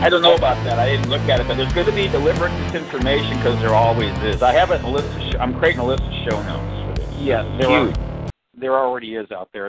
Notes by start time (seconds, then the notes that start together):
Already playing: A3 C4 F4
0.04 ride
0.21 snare
0.37 A1 A2, kick, ride
0.71 ride
1.03 snare, ride
1.37 C2 C3, kick, ride
1.70 D1 D2, kick, ride
2.03 ride
2.34 F1 F2, snare, ride
2.69 ride
3.00 A1 A2, kick, ride
3.18 snare
3.34 ride
3.67 snare
3.83 high tom
3.99 C2 C3, mid tom
4.16 floor tom
4.32 D1, kick, crash
4.49 snare
4.98 D1, snare, open hi-hat
5.32 D1, kick
5.64 D1, open hi-hat
5.98 kick
6.30 G1, snare, open hi-hat
6.96 D1, kick, open hi-hat
7.29 G1
7.61 D1, snare, open hi-hat
7.95 kick
8.27 G1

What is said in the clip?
I don't know about that. I didn't look at it, but there's going to be deliberate disinformation because there always is. I have it in a list of. Sh- I'm creating a list of show notes for this. Yes, This is there are. There already is out there.